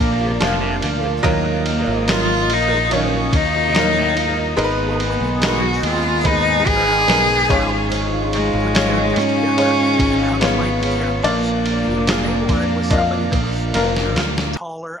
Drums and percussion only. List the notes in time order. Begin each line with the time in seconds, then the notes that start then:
0.41 snare, ride
0.82 ride
1.24 kick, ride
1.66 ride
2.08 snare, ride
2.50 ride
2.91 ride
3.33 kick, ride
3.75 snare, ride
4.17 ride
4.59 ride
5.00 ride
5.42 snare, ride
5.83 ride
6.25 kick, ride
6.66 kick, ride
7.08 snare, ride
7.50 kick, ride
7.92 ride
8.33 ride
8.75 snare, ride
9.16 ride
9.58 ride
9.99 kick, ride
10.41 snare, ride
10.83 ride
11.24 ride
11.66 ride
12.07 snare, ride
12.49 kick, ride
12.91 kick, ride
13.32 kick, ride
13.74 snare, ride
13.97 snare
14.16 snare, ride
14.38 snare